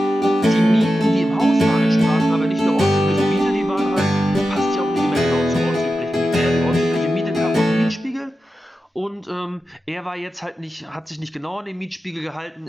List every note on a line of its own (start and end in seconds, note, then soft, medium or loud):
0.00 0.23 G3 medium
0.00 0.22 B3 medium
0.00 0.22 D4 medium
0.00 0.21 G4 medium
0.22 0.43 G3 medium
0.22 0.42 B3 medium
0.22 0.42 D4 medium
0.22 0.41 G4 medium
0.42 0.81 A2 medium
0.42 0.79 E3 medium
0.42 0.80 A3 loud
0.42 0.81 C#4 medium
0.42 0.82 A4 loud
0.81 1.00 E3 medium
0.81 1.00 A3 medium
0.81 1.01 C#4 medium
0.81 0.99 A4 medium
1.01 1.41 A3 medium
1.01 1.40 C#4 medium
1.01 1.38 A4 medium
1.40 1.60 A3 medium
1.40 1.59 C#4 medium
1.40 1.59 A4 medium
1.60 1.99 A2 medium
1.60 1.98 E3 medium
1.60 1.99 A3 loud
1.60 2.00 C#4 medium
1.60 2.00 A4 loud
1.99 2.19 E3 medium
1.99 2.20 A3 medium
1.99 2.20 C#4 medium
1.99 2.19 A4 medium
2.20 2.60 A3 soft
2.20 2.59 C#4 medium
2.20 2.57 A4 medium
2.59 2.79 A3 soft
2.59 2.79 C#4 medium
2.59 2.78 A4 medium
2.78 3.18 G2 medium
2.78 3.18 D3 loud
2.78 3.16 G3 medium
2.78 3.17 B3 loud
2.78 3.18 D4 loud
2.78 3.19 G4 loud
3.17 3.37 G3 medium
3.17 3.38 B3 medium
3.17 3.38 D4 medium
3.17 3.36 G4 medium
3.37 3.78 G3 medium
3.37 3.77 B3 medium
3.37 3.77 D4 medium
3.37 3.76 G4 medium
3.77 3.97 G3 medium
3.77 3.97 B3 medium
3.77 3.96 D4 medium
3.77 3.97 G4 medium
3.96 4.36 G2 medium
3.96 4.37 D3 medium
3.96 4.34 G3 loud
3.96 4.35 B3 medium
3.96 4.36 D4 loud
3.96 4.37 G4 medium
4.35 4.56 G3 medium
4.35 4.56 B3 medium
4.35 4.56 D4 medium
4.35 4.55 G4 medium
4.56 4.97 G3 soft
4.56 4.97 B3 medium
4.56 4.96 D4 medium
4.56 4.95 G4 medium
4.96 5.15 G3 medium
4.96 5.15 B3 medium
4.96 5.16 D4 medium
4.96 5.16 G4 medium
5.15 5.55 E2 loud
5.15 5.55 B2 medium
5.15 5.53 E3 medium
5.15 5.54 B3 loud
5.15 5.55 E4 loud
5.15 5.55 G#4 loud
5.54 5.75 E3 medium
5.54 5.74 B3 medium
5.54 5.74 E4 medium
5.54 5.73 G#4 medium
5.74 6.14 E3 medium
5.74 6.14 B3 medium
5.74 6.12 E4 medium
5.74 6.12 G#4 medium
6.13 6.32 E3 medium
6.13 6.33 B3 medium
6.13 6.33 E4 medium
6.13 6.33 G#4 medium
6.32 6.73 E2 medium
6.32 6.74 B2 medium
6.32 6.72 E3 medium
6.32 6.73 B3 medium
6.32 6.73 E4 medium
6.32 6.74 G#4 loud
6.73 6.94 E3 medium
6.73 6.94 B3 medium
6.73 6.92 E4 medium
6.73 6.92 G#4 medium
6.93 7.35 E3 medium
6.93 7.35 B3 medium
6.93 7.34 E4 medium
6.93 7.33 G#4 medium
7.35 7.54 E3 medium
7.35 7.55 B3 medium
7.35 7.55 E4 medium
7.35 7.54 G#4 medium
7.54 7.86 A2 medium
7.54 7.86 E3 loud
7.54 7.86 A3 medium
7.54 7.87 C#4 medium
7.54 7.87 A4 medium